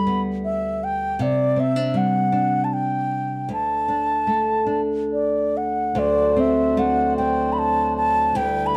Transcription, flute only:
0, 0, Header, 1, 2, 480
1, 0, Start_track
1, 0, Tempo, 755668
1, 767, Time_signature, 3, 2, 24, 8
1, 2208, Tempo, 794702
1, 2688, Tempo, 835655
1, 4128, Tempo, 789474
1, 5339, End_track
2, 0, Start_track
2, 0, Title_t, "Flute"
2, 0, Program_c, 0, 73
2, 0, Note_on_c, 0, 83, 85
2, 136, Note_off_c, 0, 83, 0
2, 284, Note_on_c, 0, 76, 79
2, 532, Note_on_c, 0, 79, 80
2, 542, Note_off_c, 0, 76, 0
2, 775, Note_on_c, 0, 74, 81
2, 785, Note_off_c, 0, 79, 0
2, 1017, Note_on_c, 0, 76, 79
2, 1026, Note_off_c, 0, 74, 0
2, 1253, Note_on_c, 0, 78, 76
2, 1262, Note_off_c, 0, 76, 0
2, 1679, Note_on_c, 0, 81, 45
2, 1688, Note_off_c, 0, 78, 0
2, 1736, Note_on_c, 0, 79, 77
2, 1746, Note_off_c, 0, 81, 0
2, 2218, Note_off_c, 0, 79, 0
2, 2240, Note_on_c, 0, 81, 77
2, 2999, Note_off_c, 0, 81, 0
2, 3181, Note_on_c, 0, 74, 51
2, 3435, Note_on_c, 0, 78, 60
2, 3444, Note_off_c, 0, 74, 0
2, 3674, Note_on_c, 0, 74, 73
2, 3682, Note_off_c, 0, 78, 0
2, 3913, Note_on_c, 0, 76, 71
2, 3922, Note_off_c, 0, 74, 0
2, 4136, Note_on_c, 0, 78, 78
2, 4145, Note_off_c, 0, 76, 0
2, 4364, Note_off_c, 0, 78, 0
2, 4367, Note_on_c, 0, 79, 74
2, 4583, Note_on_c, 0, 83, 55
2, 4592, Note_off_c, 0, 79, 0
2, 4621, Note_on_c, 0, 81, 85
2, 4630, Note_off_c, 0, 83, 0
2, 4848, Note_off_c, 0, 81, 0
2, 4852, Note_on_c, 0, 81, 88
2, 5092, Note_on_c, 0, 79, 89
2, 5101, Note_off_c, 0, 81, 0
2, 5275, Note_on_c, 0, 83, 58
2, 5284, Note_off_c, 0, 79, 0
2, 5339, Note_off_c, 0, 83, 0
2, 5339, End_track
0, 0, End_of_file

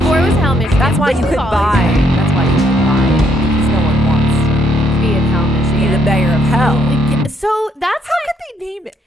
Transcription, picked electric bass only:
0, 0, Header, 1, 2, 480
1, 0, Start_track
1, 0, Key_signature, -1, "minor"
1, 0, Tempo, 621762
1, 543, Time_signature, 4, 2, 24, 8
1, 6399, End_track
2, 0, Start_track
2, 0, Title_t, "Picked electric bass"
2, 0, Program_c, 0, 34
2, 0, Note_on_c, 0, 29, 96
2, 204, Note_off_c, 0, 29, 0
2, 237, Note_on_c, 0, 29, 76
2, 453, Note_off_c, 0, 29, 0
2, 557, Note_on_c, 0, 31, 102
2, 697, Note_off_c, 0, 31, 0
2, 1339, Note_on_c, 0, 34, 95
2, 1492, Note_off_c, 0, 34, 0
2, 1510, Note_on_c, 0, 29, 99
2, 1653, Note_off_c, 0, 29, 0
2, 1662, Note_on_c, 0, 31, 86
2, 1807, Note_off_c, 0, 31, 0
2, 1818, Note_on_c, 0, 29, 92
2, 1972, Note_off_c, 0, 29, 0
2, 1991, Note_on_c, 0, 36, 85
2, 2357, Note_off_c, 0, 36, 0
2, 2393, Note_on_c, 0, 39, 98
2, 2462, Note_off_c, 0, 39, 0
2, 2467, Note_on_c, 0, 26, 101
2, 5512, Note_off_c, 0, 26, 0
2, 6399, End_track
0, 0, End_of_file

